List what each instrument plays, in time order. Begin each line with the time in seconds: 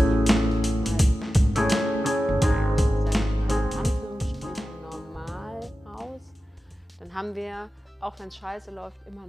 Already playing: upright bass A1, harp A3 C#4 E4 G#4
0.26 snare, closed hi-hat
0.64 closed hi-hat
0.86 upright bass G#1, closed hi-hat
0.99 kick, closed hi-hat
1.22 snare
1.35 upright bass G#1, kick, closed hi-hat
1.55 harp A3 C#4 E4 G#4, closed hi-hat
1.70 snare, closed hi-hat
2.04 harp A3 C#4 E4 G#4, closed hi-hat
2.29 upright bass G1
2.42 upright bass G#1, harp G#3 C4 D#4 G#4, kick, closed hi-hat
2.78 kick, closed hi-hat
3.12 snare, closed hi-hat
3.48 harp G#3 C4 D#4 G#4, closed hi-hat
3.71 upright bass F#1, closed hi-hat
3.85 kick, closed hi-hat
4.20 upright bass F#1, kick, closed hi-hat
4.41 harp G#3 C4 D#4 G#4, closed hi-hat
4.55 snare, closed hi-hat
4.91 harp G#3 C4 D#4 G#4, closed hi-hat
5.14 upright bass C2
5.27 upright bass C#2, harp C#4 D#4 E4 G#4, kick, closed hi-hat
5.64 kick, closed hi-hat
5.98 snare, closed hi-hat
6.35 closed hi-hat
6.57 upright bass B1, closed hi-hat
6.71 kick, closed hi-hat
6.93 snare
7.06 upright bass B1, kick, closed hi-hat
7.27 harp C#4 D#4 E4 G#4, closed hi-hat
7.41 kick, closed hi-hat
7.64 kick
7.76 harp C#4 D#4 E4 G#4, kick, closed hi-hat
8.00 upright bass C2, kick